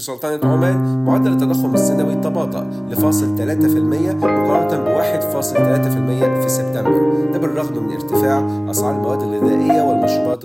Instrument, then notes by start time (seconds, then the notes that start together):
grand piano
0.42 C3
1.08 C4
1.74 G3 D#4 D5
2.97 G#2
3.58 D#3
4.22 G#3 D#4 C5 G#5 D#6
4.28 C7
4.54 F5
4.86 D#5
5.55 C3 D5
6.21 C4 C5
6.85 D#3 D4 G4 A#4
8.12 G#2 G#4
8.77 G#3
9.41 D#3 C4 G#4
9.69 F5
10.03 D#5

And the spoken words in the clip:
سلطنة عمان معدل التضخم السنوي تباطأ لفاصل 3% مقارنة ب 1.3% في سبتمبر. ده بالرغم من ارتفاع أسعار المواد الغذائية والمشروبات